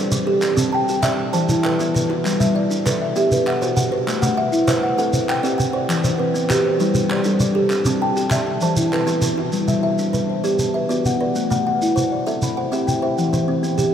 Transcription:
Already playing: kalimba G3 D4 G4 A4 C5 D5
0.12 kalimba D5, shekere
0.27 kalimba G4 A4
0.42 kalimba C4, clap, shekere
0.57 kalimba C4 A5, shekere
0.72 kalimba G5 A5
0.88 kalimba G4, shekere
1.03 kalimba D5 E5, clap, shekere
1.19 kalimba A5
1.33 kalimba E3 C5 A5, clap, shekere
1.49 kalimba E4, clap, shekere
1.64 kalimba A4 B4, clap
1.79 kalimba E3 B3 F#4, shekere
1.95 kalimba B4, shekere
2.10 kalimba E4 F#4, clap
2.25 kalimba G3, clap, shekere
2.40 kalimba G3 E5, clap, shekere
2.55 kalimba D5 E5
2.71 kalimba D4, shekere
2.86 kalimba A4 B4, clap, shekere
3.02 kalimba E5
3.16 kalimba B3 G4 E5, shekere
3.32 kalimba B4, shekere
3.47 kalimba E5 F#5, clap
3.62 kalimba B2 F#4 C5, shekere
3.77 kalimba F#5, shekere
3.92 kalimba B4 C5
4.07 kalimba A3, clap, shekere
4.22 kalimba A3 F#5, clap, shekere
4.37 kalimba E5 F#5
4.52 kalimba E4, shekere
4.67 kalimba B4 C5, clap, shekere
4.83 kalimba F#5
4.98 kalimba C4 A4 F#5, shekere
5.13 kalimba C5, shekere
5.29 kalimba F#5 G5, clap
5.43 kalimba C4 G4 D5, shekere
5.58 kalimba G5, shekere
5.73 kalimba C5 D5
5.89 kalimba E3, clap, shekere
6.04 kalimba E3 C5, clap, shekere
6.18 kalimba C4 B4
6.34 kalimba B3, shekere
6.49 kalimba F#4 G4, clap, shekere
6.65 kalimba C5
6.80 kalimba G3 E4 C5, shekere
6.94 kalimba G4, shekere
7.10 kalimba C5 D5, clap
7.24 kalimba G3 D4 A4, shekere
7.40 kalimba D5, shekere
7.55 kalimba G4 A4
7.70 kalimba C4, clap, shekere
7.85 kalimba C4 A5, clap, shekere
8.02 kalimba G5 A5
8.17 kalimba G4, clap, shekere
8.30 kalimba D5 E5, clap, shekere
8.47 kalimba A5
8.61 kalimba E3 C5 A5, shekere
8.77 kalimba E4, shekere
8.93 kalimba A4 B4, clap
9.07 kalimba E3 B3 F#4, clap, shekere
9.22 kalimba B4, clap, shekere
9.37 kalimba E4 F#4
9.52 kalimba G3, shekere
9.68 kalimba G3 E5, shekere
9.83 kalimba E5
9.98 kalimba D4, shekere
10.13 kalimba B4, shekere
10.30 kalimba C5
10.44 kalimba B3 G4 D5, shekere
10.59 kalimba A5, shekere
10.74 kalimba B4 E5
10.89 kalimba B3 F#4 D5, shekere
11.05 kalimba F#5, shekere
11.21 kalimba B4 D5
11.35 kalimba A3, shekere
11.50 kalimba A3 F#5, shekere
11.67 kalimba F#5
11.82 kalimba E4, shekere
11.96 kalimba C5, shekere
12.12 kalimba D5
12.27 kalimba C4 A4 E5, shekere
12.42 kalimba B5, shekere
12.57 kalimba C5 F#5
12.72 kalimba C4 G4 E5, shekere
12.87 kalimba G5, shekere
13.02 kalimba C5 E5
13.18 kalimba E3, shekere
13.33 kalimba E3 C5, shekere
13.48 kalimba C4
13.63 kalimba B3, shekere
13.78 kalimba G4, shekere

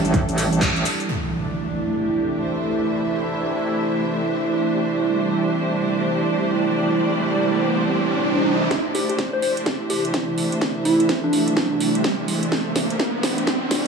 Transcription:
Already playing: analog synth pad C3 E3 G3 G4, string section D4 A4
0.05 wobble bass A1, closed hi-hat, shaker
0.14 kick, closed hi-hat, shaker
0.29 wobble bass A1, closed hi-hat, shaker
0.38 open hi-hat, shaker
0.52 wobble bass A1, closed hi-hat, shaker
0.61 kick, clap, closed hi-hat, shaker
0.76 closed hi-hat, shaker
0.85 open hi-hat, shaker
1.00 closed hi-hat, shaker
1.09 analog synth pad C3 E3 A3 E4, string section A3, impact
1.35 string section D4
1.97 string section G4
2.34 string section E5
2.39 string section C5
4.90 analog synth pad G3, riser
5.83 string section D5
8.71 analog synth pad C3 E3 A3 E4, kick, snare, closed hi-hat, riser
8.95 soft synth lead G4, open hi-hat
9.09 soft synth lead G4, closed hi-hat
9.19 kick, snare, closed hi-hat
9.33 soft synth lead C5
9.39 soft synth lead C5, string section E5, open hi-hat
9.57 closed hi-hat
9.66 kick, snare, closed hi-hat
9.90 soft synth lead G4, open hi-hat
10.05 closed hi-hat
10.14 kick, snare, closed hi-hat
10.38 open hi-hat
10.52 closed hi-hat
10.61 kick, snare, closed hi-hat
10.85 soft synth lead E4, open hi-hat
11.00 closed hi-hat
11.09 kick, snare, closed hi-hat
11.24 soft synth lead D4
11.33 open hi-hat
11.48 closed hi-hat
11.57 kick, snare, closed hi-hat
11.80 open hi-hat
11.95 closed hi-hat
12.04 kick, snare, closed hi-hat
12.28 open hi-hat
12.43 closed hi-hat
12.52 analog synth pad D4, kick, snare, closed hi-hat
12.76 snare, open hi-hat
12.90 closed hi-hat
12.99 kick, snare, closed hi-hat
13.23 snare, open hi-hat
13.38 closed hi-hat
13.47 kick, snare, closed hi-hat
13.71 snare, open hi-hat

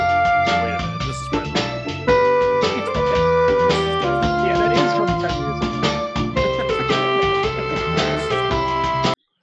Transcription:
Already playing: fingered electric bass F1, reed electric piano D4 F4, string section D5 D6, alto saxophone F5
0.00 reed electric piano A4
0.09 closed hi-hat
0.25 kick, closed hi-hat
0.36 fingered electric bass F1
0.45 fingered electric bass F2, clean electric guitar F4 A4 D5, snare, closed hi-hat, tambourine
0.79 fingered electric bass A1, kick, closed hi-hat
1.00 fingered electric bass C2, kick, closed hi-hat, tambourine
1.32 reed electric piano D4 F4 A4, string section E5 E6, kick, closed hi-hat
1.44 fingered electric bass D2, closed hi-hat
1.55 fingered electric bass B1, clean electric guitar F4 A4 D5, snare, closed hi-hat, tambourine
1.85 fingered electric bass F#1, reed electric piano D4 F4 A4, closed hi-hat
2.07 fingered electric bass G1, reed electric piano B3 D4 F#4, alto saxophone B4, string section D5 D6, kick, closed hi-hat, tambourine
2.15 reed electric piano G4
2.25 closed hi-hat
2.41 kick, closed hi-hat
2.52 fingered electric bass G1
2.61 fingered electric bass G2, clean electric guitar G4 B4 D5, alto saxophone A4, snare, closed hi-hat, tambourine
2.88 alto saxophone C5
2.94 fingered electric bass D2, alto saxophone B4, kick, closed hi-hat
3.05 snare
3.15 fingered electric bass E2, kick, closed hi-hat, tambourine
3.48 reed electric piano B3 D4 G4, kick, closed hi-hat
3.59 fingered electric bass F2, closed hi-hat
3.68 fingered electric bass E2, clean electric guitar G4 B4 D5, alto saxophone G4, snare, closed hi-hat, tambourine
4.00 fingered electric bass C#2, reed electric piano B3 D4 G4, clean electric guitar G4 B4 D5, closed hi-hat
4.05 alto saxophone F4
4.21 fingered electric bass D2, reed electric piano A3 D4 F4, string section C5 C6, kick, closed hi-hat, tambourine
4.38 closed hi-hat
4.55 kick, closed hi-hat
4.66 fingered electric bass D2
4.74 fingered electric bass D3, clean electric guitar F4 A4, snare, closed hi-hat, tambourine
4.78 clean electric guitar D5
5.07 fingered electric bass A1, kick, closed hi-hat
5.19 snare
5.29 fingered electric bass C2, string section D5 D6, kick, closed hi-hat, tambourine
5.46 fingered electric bass D2
5.61 reed electric piano A3 D4 F4, kick, snare, closed hi-hat
5.72 fingered electric bass C2, closed hi-hat
5.83 fingered electric bass D2, clean electric guitar F4 A4 D5, snare, closed hi-hat, tambourine
6.15 fingered electric bass B1, reed electric piano A3 D4 F4, kick, closed hi-hat
6.36 fingered electric bass C2, reed electric piano C4 E4 G4, string section G4 E5 C6, alto saxophone C5, kick, closed hi-hat, tambourine
6.53 closed hi-hat
6.68 alto saxophone A4, kick, closed hi-hat
6.79 fingered electric bass C2
6.88 fingered electric bass C3, reed electric piano C4 D#4 G4, clean electric guitar G4 C5 E5, alto saxophone G4, snare, closed hi-hat, tambourine
6.96 reed electric piano E4
7.22 fingered electric bass G1, kick, closed hi-hat
7.33 snare
7.43 fingered electric bass C2, alto saxophone A4, kick, closed hi-hat, tambourine
7.76 kick, snare, closed hi-hat
7.87 fingered electric bass E2
7.97 fingered electric bass D2, clean electric guitar G4 C5 E5, snare, closed hi-hat, tambourine
8.29 fingered electric bass B1, clean electric guitar G4 C5 E5, alto saxophone G4, closed hi-hat
8.50 fingered electric bass C2, reed electric piano C4 E4 G4, alto saxophone E4, kick, closed hi-hat, tambourine
8.68 closed hi-hat
8.84 kick, closed hi-hat
8.94 fingered electric bass C2
9.03 fingered electric bass C3, reed electric piano C4 E4 G4, clean electric guitar G4 C5 E5, snare, closed hi-hat, tambourine

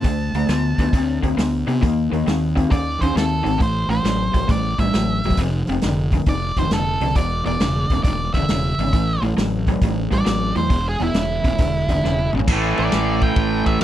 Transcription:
Already playing: lead electric guitar A5
0.04 fingered electric bass D2, overdriven electric guitar D3 A3, kick, open hi-hat
0.34 fingered electric bass D2, overdriven electric guitar D3 A3, open hi-hat
0.48 fingered electric bass D2, overdriven electric guitar D3 B3, snare, open hi-hat
0.78 fingered electric bass D2, overdriven electric guitar D3 B3, kick, open hi-hat
0.93 fingered electric bass D2, overdriven electric guitar D3 C4, kick, open hi-hat
1.23 fingered electric bass D2, overdriven electric guitar D3 C4, kick, open hi-hat
1.37 fingered electric bass D2, overdriven electric guitar D3 B3, snare, open hi-hat
1.67 fingered electric bass C3, overdriven electric guitar D3 B3, open hi-hat
1.81 fingered electric bass D#2, overdriven electric guitar D#3 A#3, kick, open hi-hat
2.11 fingered electric bass D#2, overdriven electric guitar D#3 A#3, open hi-hat
2.26 fingered electric bass D#2, overdriven electric guitar D#3 C4, snare, open hi-hat
2.55 overdriven electric guitar D#3 C4, kick, open hi-hat
2.71 fingered electric bass D#2, overdriven electric guitar D#3 C#4, lead electric guitar D5, kick, open hi-hat
3.01 fingered electric bass D#2, overdriven electric guitar D#3 C#4, lead electric guitar C5, kick, open hi-hat
3.16 fingered electric bass D#2, overdriven electric guitar D#3 C4, lead electric guitar A4, snare, open hi-hat
3.44 fingered electric bass G#1, overdriven electric guitar D#3 C4, open hi-hat
3.59 fingered electric bass A1, overdriven electric guitar A2 E3, lead electric guitar C5, kick, open hi-hat
3.88 fingered electric bass A1, overdriven electric guitar A2 E3, lead electric guitar C5, open hi-hat
4.04 fingered electric bass A1, overdriven electric guitar A2 F#3, snare, open hi-hat
4.33 fingered electric bass A1, overdriven electric guitar A2 F#3, kick, open hi-hat
4.48 fingered electric bass A1, overdriven electric guitar A2 G3, lead electric guitar D5, kick, open hi-hat
4.78 fingered electric bass A1, overdriven electric guitar A2 G3, lead electric guitar E5, kick, open hi-hat
4.93 fingered electric bass A1, overdriven electric guitar A2 F#3, snare, open hi-hat
5.24 fingered electric bass E1, overdriven electric guitar A2 F#3, open hi-hat
5.30 kick
5.37 fingered electric bass F1, overdriven electric guitar F2 C3, kick, open hi-hat
5.67 fingered electric bass F1, overdriven electric guitar F2 C3, open hi-hat
5.82 fingered electric bass F1, overdriven electric guitar F2 D3, snare, open hi-hat
6.11 overdriven electric guitar F2 D3, kick, open hi-hat
6.26 fingered electric bass F1, overdriven electric guitar F2 D#3, lead electric guitar D5, kick, open hi-hat
6.56 fingered electric bass F1, overdriven electric guitar F2 D#3, lead electric guitar C5, kick, open hi-hat
6.71 fingered electric bass F1, overdriven electric guitar F2 D3, lead electric guitar A4, snare, open hi-hat
7.00 fingered electric bass C2, overdriven electric guitar F2 D3, open hi-hat
7.15 fingered electric bass E1, overdriven electric guitar E2 B2, lead electric guitar D5, kick, open hi-hat
7.45 fingered electric bass E1, overdriven electric guitar E2 B2, lead electric guitar D5, open hi-hat
7.60 fingered electric bass E1, overdriven electric guitar E2 C#3, snare, open hi-hat
7.90 fingered electric bass E1, overdriven electric guitar E2 C#3, kick, open hi-hat
8.04 fingered electric bass E1, overdriven electric guitar E2 D3, lead electric guitar D5, kick, open hi-hat
8.34 fingered electric bass E1, overdriven electric guitar E2 D3, lead electric guitar E5, kick, open hi-hat
8.48 fingered electric bass E1, overdriven electric guitar E2 C#3, snare, open hi-hat
8.78 fingered electric bass G#1, overdriven electric guitar E2 C#3, open hi-hat
8.93 fingered electric bass A1, overdriven electric guitar A2 E3, kick, open hi-hat
9.21 fingered electric bass A1, overdriven electric guitar A2 E3, open hi-hat
9.37 fingered electric bass A1, overdriven electric guitar A2 F#3, snare, open hi-hat
9.67 overdriven electric guitar A2 F#3, kick, open hi-hat
9.81 fingered electric bass A1, overdriven electric guitar A2 G3, kick, open hi-hat
10.11 fingered electric bass A1, overdriven electric guitar A2 G3, lead electric guitar D5, kick, open hi-hat
10.25 fingered electric bass A1, overdriven electric guitar A2 F#3, snare, open hi-hat
10.55 fingered electric bass E2, overdriven electric guitar A2 F#3, lead electric guitar C5, open hi-hat
10.70 fingered electric bass E1, overdriven electric guitar E2 B2, kick, open hi-hat
10.88 lead electric guitar G#4
11.00 fingered electric bass E1, overdriven electric guitar E2 B2, lead electric guitar E4, open hi-hat
11.14 fingered electric bass E1, overdriven electric guitar E2 C#3, snare, open hi-hat
11.44 fingered electric bass E1, overdriven electric guitar E2 C#3, kick, open hi-hat
11.58 fingered electric bass E1, overdriven electric guitar E2 D3, kick, open hi-hat
11.88 fingered electric bass E1, overdriven electric guitar E2 D3, kick, open hi-hat
12.04 fingered electric bass E1, overdriven electric guitar E2 C#3, snare
12.18 high tom
12.33 fingered electric bass G#1, overdriven electric guitar E2 C#3, mid tom
12.39 floor tom
12.47 fingered electric bass A1, overdriven electric guitar A2 E3, kick, crash
12.52 overdriven electric guitar A3
12.78 fingered electric bass A1, lead electric guitar D5, ride
12.92 fingered electric bass A1, snare, ride
13.21 lead electric guitar G5, kick, ride
13.36 fingered electric bass A1, kick, ride
13.66 fingered electric bass A1, lead electric guitar E5, kick, ride

